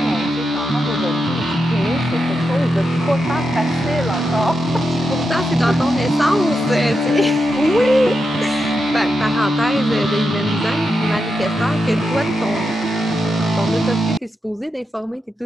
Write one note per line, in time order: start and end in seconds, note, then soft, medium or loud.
0.00 0.10 D3 medium
0.00 0.12 A3 medium
0.00 0.13 D4 medium
0.12 0.55 D3 medium
0.12 0.28 A3 medium
0.12 0.25 D4 medium
0.26 0.68 A3 medium
0.26 0.70 D4 medium
0.68 0.96 D3 medium
0.68 0.85 A3 medium
0.68 0.82 D4 medium
0.83 0.97 A3 medium
0.83 0.98 D4 medium
0.97 1.25 D3 medium
0.97 1.25 A3 medium
0.97 1.26 D4 medium
1.25 1.53 E2 medium
1.25 1.41 B2 medium
1.25 1.39 E3 medium
1.40 1.54 B2 soft
1.40 1.56 E3 medium
1.54 1.82 E2 medium
1.54 1.82 B2 medium
1.54 1.84 E3 medium
1.82 2.10 E2 medium
1.82 1.98 B2 medium
1.82 1.96 E3 medium
1.97 2.11 B2 medium
1.97 2.12 E3 medium
2.10 2.38 E2 medium
2.10 2.39 B2 medium
2.10 2.41 E3 medium
2.39 2.82 E2 medium
2.39 2.55 B2 medium
2.39 2.53 E3 medium
2.54 2.97 B2 medium
2.54 2.98 E3 medium
2.96 3.23 E2 medium
2.96 3.12 B2 medium
2.96 3.09 E3 medium
3.10 3.25 B2 medium
3.10 3.26 E3 medium
3.24 3.51 E2 medium
3.24 3.53 B2 medium
3.24 3.54 E3 medium
3.53 3.81 E2 medium
3.53 3.69 B2 medium
3.53 3.66 E3 medium
3.68 3.82 B2 soft
3.68 3.83 E3 medium
3.82 4.09 E2 medium
3.82 4.10 B2 medium
3.82 4.11 E3 medium
4.10 4.37 E2 medium
4.10 4.26 B2 medium
4.10 4.24 E3 medium
4.25 4.38 B2 soft
4.25 4.39 E3 medium
4.38 4.66 E2 medium
4.38 4.67 B2 medium
4.38 4.68 E3 medium
4.67 5.10 E2 medium
4.67 4.83 B2 medium
4.67 4.80 E3 medium
4.82 5.24 B2 medium
4.82 5.26 E3 medium
5.25 5.51 E2 medium
5.25 5.39 B2 medium
5.25 5.37 E3 medium
5.38 5.53 B2 medium
5.38 5.54 E3 medium
5.53 5.79 E2 medium
5.53 5.81 B2 medium
5.53 5.81 E3 medium
5.81 6.07 E2 medium
5.81 5.96 B2 medium
5.81 5.94 E3 medium
5.95 6.08 B2 medium
5.95 6.07 E3 medium
6.08 6.36 D3 medium
6.08 6.38 A3 medium
6.08 6.39 D4 medium
6.36 6.65 D3 medium
6.36 6.53 A3 medium
6.36 6.51 D4 medium
6.51 6.66 A3 soft
6.51 6.67 D4 medium
6.65 6.92 D3 medium
6.65 6.94 A3 medium
6.65 6.94 D4 medium
6.93 7.36 D3 medium
6.93 7.10 A3 medium
6.93 7.07 D4 medium
7.08 7.51 A3 medium
7.08 7.51 D4 medium
7.50 7.77 D3 medium
7.50 7.66 A3 medium
7.50 7.63 D4 medium
7.64 7.79 A3 medium
7.64 7.79 D4 medium
7.78 8.05 D3 medium
7.78 8.07 A3 medium
7.78 8.07 D4 medium
8.06 8.33 D3 medium
8.06 8.23 A3 medium
8.06 8.20 D4 medium
8.22 8.36 A3 soft
8.22 8.36 D4 medium
8.35 8.62 D3 medium
8.35 8.63 A3 medium
8.35 8.64 D4 medium
8.63 8.90 D3 medium
8.63 8.79 A3 medium
8.63 8.76 D4 medium
8.77 8.92 A3 soft
8.77 8.93 D4 medium
8.92 9.18 D3 medium
8.92 9.20 A3 medium
8.92 9.21 D4 medium
9.19 9.62 D3 medium
9.19 9.35 A3 medium
9.19 9.31 D4 medium
9.33 9.76 A3 medium
9.33 9.76 D4 medium
9.75 10.01 D3 medium
9.75 9.91 A3 medium
9.75 9.88 D4 medium
9.89 10.03 A3 medium
9.89 10.04 D4 medium
10.03 10.30 D3 medium
10.03 10.32 A3 medium
10.03 10.31 D4 medium
10.31 10.58 A2 medium
10.31 10.47 E3 medium
10.31 10.44 A3 medium
10.45 10.59 E3 soft
10.45 10.60 A3 medium
10.58 10.87 A2 medium
10.58 10.88 E3 medium
10.58 10.89 A3 medium
10.87 11.14 A2 medium
10.87 11.03 E3 medium
10.87 11.01 A3 medium
11.01 11.15 E3 medium
11.01 11.16 A3 medium
11.14 11.42 A2 medium
11.14 11.44 E3 medium
11.14 11.45 A3 medium
11.43 11.86 A2 medium
11.43 11.60 E3 medium
11.43 11.56 A3 medium
11.58 12.00 E3 medium
11.58 12.01 A3 medium
12.00 12.27 A2 medium
12.00 12.16 E3 medium
12.00 12.13 A3 medium
12.14 12.29 E3 medium
12.14 12.29 A3 medium
12.28 12.54 A2 medium
12.28 12.56 E3 medium
12.28 12.57 A3 medium
12.55 12.82 A2 medium
12.55 12.70 E3 medium
12.55 12.68 A3 medium
12.69 12.83 E3 soft
12.69 12.84 A3 medium
12.83 13.10 A2 medium
12.83 13.11 E3 medium
12.83 13.12 A3 medium
13.11 13.38 A2 medium
13.11 13.26 E3 medium
13.11 13.24 A3 medium
13.25 13.39 E3 medium
13.25 13.41 A3 medium
13.39 13.66 A2 medium
13.39 13.67 E3 medium
13.39 13.68 A3 medium
13.67 14.10 A2 medium
13.67 13.82 E3 medium
13.67 13.80 A3 medium
13.81 14.17 E3 medium
13.81 14.17 A3 medium